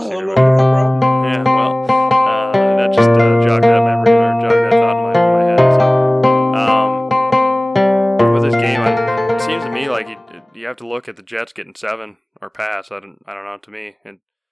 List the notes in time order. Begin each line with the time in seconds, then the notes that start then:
0.36 C3
0.59 G4
1.02 C4
1.46 C4
1.89 C4
2.11 C4
2.54 G3
2.97 A#2 D5
3.19 F5
3.63 A#3
4.06 A#3
4.50 A#4
4.72 A#3
5.15 F3
5.58 C3 D#4
5.80 G4
6.23 C4
6.67 C4
7.11 C4
7.32 C4
7.76 G3
8.19 A#2
8.53 F5
8.64 G5
8.75 A5
8.86 A#3 A4
8.97 A#4
9.07 C5
9.17 A4
9.29 A#3 A#4
9.40 C5
9.51 A#4
9.62 A4
9.73 G4
9.83 A4
9.94 A#3 G4
10.06 F4
10.16 G4
10.27 F4
10.37 F3 D#4
10.48 F4
10.59 D#4
10.70 F4